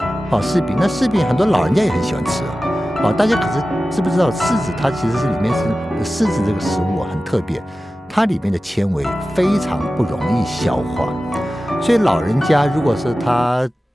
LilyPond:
<<
  \new Staff \with { instrumentName = "Grand piano" } { \time 6/8 \key b \minor \tempo 4. = 54 <e'' b'' e'''>8 <d'' d'''>8 <cis'' cis'''>8 <b' fis'' b''>8 <a' a''>8 <b' b''>8 | <cis'' ais'' cis'''>8 <d'' d'''>8 <e'' e'''>8 <fis'' cis''' fis'''>4. | <e'' b'' e'''>4 <d'' d'''>8 <cis'' cis'''>4 <b' b''>8 | <ais' fis'' ais''>4. r4. |
<e'' b'' e'''>8 <d'' d'''>8 <cis'' cis'''>8 <b' fis'' b''>8 <a' a''>8 <b' b''>8 | <cis'' ais'' cis'''>8 <d'' d'''>8 <e'' e'''>8 <fis'' cis''' fis'''>4. | }
  \new Staff \with { instrumentName = "Grand piano" } { \clef bass \time 6/8 \key b \minor <b,,, b,,>8 <d b fis'>8 <d b fis'>8 <b,,, b,,>8 <d b fis'>8 <d b fis'>8 | <ais,,, ais,,>8 <e cis' fis'>8 <e cis' fis'>8 <ais,,, ais,,>8 <e cis' fis'>8 <e cis' fis'>8 | <b,,, b,,>8 <d d' fis'>8 <d d' fis'>8 <e,, e,>8 <e d' g'>8 <e d' g'>8 | <fis, cis cis' fis'>2. |
<b,,, b,,>8 <d b fis'>8 <d b fis'>8 <b,,, b,,>8 <d b fis'>8 <d b fis'>8 | <ais,,, ais,,>8 <e cis' fis'>8 <e cis' fis'>8 <ais,,, ais,,>8 <e cis' fis'>8 <e cis' fis'>8 | }
>>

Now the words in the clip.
好柿饼。那柿饼很多老人家也很喜欢吃啊。好，大家可是知不知道柿子它其实是里面是柿子这个食物很特别，它里面的纤维非常不容易消化，所以老人家如果是他。